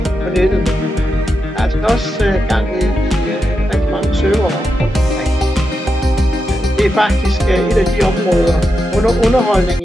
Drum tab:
CC |----------------|----------------|x---------------|----------------|
HH |x-x-x-x-x-x-x-x-|x-x-x-x-x-x-x-x-|x-o-x-o-x-o-x-o-|x-o-x-o-x-o-x-o-|
TB |----------------|----------------|xx-xxx-xxx-xxx-x|xx-xxx-xxx-xxx-x|
SD |----o-------o---|----o-------oo--|----o-------o---|----o-------o---|
T2 |----------------|---------------o|----------------|----------------|
BD |o-------o-o-----|o-------o-o---o-|o------oo-o-----|o------oo-o-----|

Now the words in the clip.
øh, på nettet, men, men der er altså også øh, gang i, i øh, rigtig mange server rundt omkring. Øh, det er faktisk øh, et af de områder, under underholdning